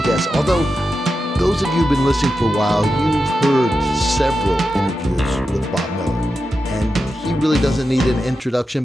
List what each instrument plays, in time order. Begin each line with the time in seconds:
Already playing: string section C4 G4 B4, lead electric guitar E5
0.04 fingered electric bass A1, clean electric guitar G3 C4 E4 A4, snare, closed hi-hat
0.18 muted clean electric guitar stroke, snare, closed hi-hat
0.33 fingered electric bass D2, lead electric guitar D5, muted clean electric guitar stroke, snare, closed hi-hat
0.47 fingered electric bass G1, clean electric guitar F3 B3 D4 A4, string section B3 F4 A4, lead electric guitar D5, kick, closed hi-hat, crash
0.63 closed hi-hat
0.76 fingered electric bass G1, muted clean electric guitar stroke, closed hi-hat
0.92 clean electric guitar F3 B3 D4 A4, snare, closed hi-hat
1.06 clean electric guitar F3 B3 D4 A4, snare, closed hi-hat
1.35 fingered electric bass F1, muted clean electric guitar stroke, kick, closed hi-hat
1.51 muted clean electric guitar stroke, closed hi-hat
1.65 clean electric guitar F3 B3 D4 A4, lead electric guitar B4, closed hi-hat
1.81 muted clean electric guitar stroke, kick, snare, closed hi-hat
1.95 clean electric guitar F3 B3 D4 A4, open hi-hat
2.10 muted clean electric guitar stroke, kick, snare, closed hi-hat
2.24 muted clean electric guitar stroke, snare, closed hi-hat
2.40 fingered electric bass G1, closed hi-hat
2.54 clean electric guitar F3 B3 D4 A4, closed hi-hat
2.69 fingered electric bass A1, muted clean electric guitar stroke, snare, closed hi-hat
2.83 fingered electric bass G1, clean electric guitar F3 B3 D4 A4, lead electric guitar A4, string section B4, closed hi-hat
2.99 closed hi-hat
3.12 fingered electric bass G1, muted clean electric guitar stroke, closed hi-hat
3.28 clean electric guitar F3 B3 D4 A4, snare, closed hi-hat
3.42 clean electric guitar F3 B3 D4 A4, snare, closed hi-hat
3.72 fingered electric bass D2, muted clean electric guitar stroke, kick, closed hi-hat
3.87 muted clean electric guitar stroke, closed hi-hat
4.00 clean electric guitar F3 B3 D4 A4, kick, closed hi-hat
4.16 muted clean electric guitar stroke, kick, snare, closed hi-hat
4.30 clean electric guitar F3 B3 D4 A4, open hi-hat
4.46 kick, snare, closed hi-hat
4.59 muted clean electric guitar stroke, snare, closed hi-hat
4.75 fingered electric bass G2, closed hi-hat
4.89 clean electric guitar F3 B3 D4 A4, snare, closed hi-hat
5.04 fingered electric bass B1, muted clean electric guitar stroke, kick, snare, closed hi-hat
5.18 fingered electric bass C2, clean electric guitar E3 A#3 D4 A4, string section A#3 D4 E4 A4, kick, closed hi-hat
5.34 closed hi-hat
5.48 fingered electric bass C2, muted clean electric guitar stroke, closed hi-hat
5.63 clean electric guitar E3 A#3 D4 A4, snare, closed hi-hat
5.77 clean electric guitar E3 A#3 D4 A4, snare, closed hi-hat
6.06 fingered electric bass A#1, muted clean electric guitar stroke, kick, closed hi-hat
6.22 muted clean electric guitar stroke, closed hi-hat
6.35 muted clean electric guitar stroke, closed hi-hat
6.51 kick, snare, closed hi-hat
6.64 clean electric guitar E3 A#3 D4 A4, open hi-hat
6.80 muted clean electric guitar stroke, kick, snare, closed hi-hat
6.94 fingered electric bass C2, muted clean electric guitar stroke, snare, closed hi-hat
7.11 closed hi-hat
7.23 fingered electric bass G#1, clean electric guitar E3 A#3 D4 A4, closed hi-hat
7.38 muted clean electric guitar stroke, snare, closed hi-hat
7.51 fingered electric bass A1, clean electric guitar A3 C#4 G4 C5, kick, snare, crash
7.56 string section C4 C#4 G4
7.98 fingered electric bass A1, clean electric guitar A3 C#4 G4 C5, kick, snare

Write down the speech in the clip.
guest? Although those of you who've been listening for a while, you've heard several interviews Yeah. with Bob Miller, and he really doesn't need an introduction.